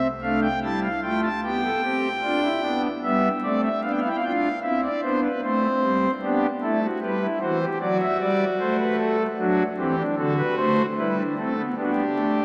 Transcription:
0.23 A3 D4 F5
0.42 G5
0.63 G3 E4 A5
0.83 F5
1.03 A3 F4 G5
1.23 A5
1.44 B3 G4 G5
1.64 A4
1.84 C4 G4
2.23 D4 F4
2.43 E4
2.62 B3 D4
3.03 G3 B3 E5
3.43 A3 C4 D5
3.63 E5
3.82 B3 D4 F5
3.91 G5
4.00 E4 F5
4.08 G5
4.16 F5
4.24 D4 F4 G5
4.31 F5
4.63 C4 E4 E5
4.83 D5
5.03 B3 D4 C5
5.23 B4
5.43 A3 C4 C5
5.82 G3
6.22 B3 D4 G4
6.62 A3 E4 A4
6.82 F#4
7.02 G3 G4 B4
7.22 E4
7.41 E3 F#4 C5
7.62 G4
7.81 F#3 F#4 D5
8.01 E5
8.20 G3 D5
8.60 A3 C5
8.79 B4
8.98 A4
9.38 F#3 D4 F#4
9.78 E3 C4 G4
9.98 D4
10.17 D3 F#4 A4
10.38 B4
10.58 A3 C5
10.97 G3 E4 B4
11.17 D4
11.37 A3 C4 A4
11.57 B3
11.77 B3 D4 G4
11.83 F#4
11.90 G4
12.15 A3

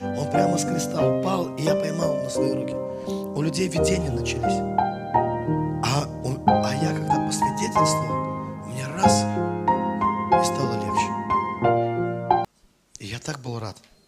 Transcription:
Already playing: G2 B4 D5 G5
0.00 B3
0.33 D3 B4 D5 F5
0.66 B3
0.98 C3 G4 C5 D#5
1.32 C4
1.66 G3 D5
2.00 C4 D5
2.35 C3 D#4 G4 C5
2.71 C4
3.07 G3
3.43 C4
3.76 D#2 G4 A#4 D#5
4.11 A#2
4.43 G3 F5
4.78 G5
5.14 A#2 D#5 G5 A#5
5.47 D#3
6.47 G#2 C5 D#5 G5
6.80 D#3
7.10 D#4 G#5
7.42 A#5
7.75 D#3 D#5 G#5 C6
8.10 C4
9.03 G#2 C5 F5 G#5
9.36 F3
9.68 C4 A#5
10.01 C6
10.31 F3 C5 F5 G#5
10.63 G#3
10.88 C6
10.97 A#5
11.30 C6
11.62 A#2 A#4 D5 F5
11.96 F3
12.30 F4 G5

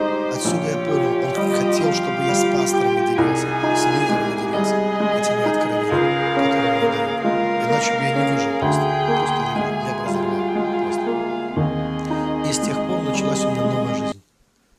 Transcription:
Already playing: G3 G#3 D#4 C5 D#5
0.00 G4
0.43 A#1 F4 G4 C#5
0.91 G4
1.36 G3 D#5
1.81 F3 F5
2.28 G3
2.72 G4 G5
3.16 C2 D#4 G#4 G#5
3.62 D#4 F4
4.08 G#3 G4
4.52 G3 G#4 D#5
5.00 G#3
5.45 D#4
5.89 C#2 A#4 F5
6.36 C#4
6.81 A#3
7.23 G#3 F4 A#4 F5
7.68 A#3 A#4
8.15 C#4 G#4
8.60 D2 G#4 G5
9.08 A#3
9.56 G#3 G#5
10.05 G3 F4 G#4 F5
10.14 G5
10.22 F5
10.31 G5
10.39 F5
10.48 G5
10.55 G#3 F5
10.64 G5
10.73 F5
10.81 G5
10.90 F5
10.98 G5
11.06 A#3 F5
11.56 D#2 C4 G#4 D#5
12.10 D#4
12.63 G#3
13.14 G3
13.64 G#3

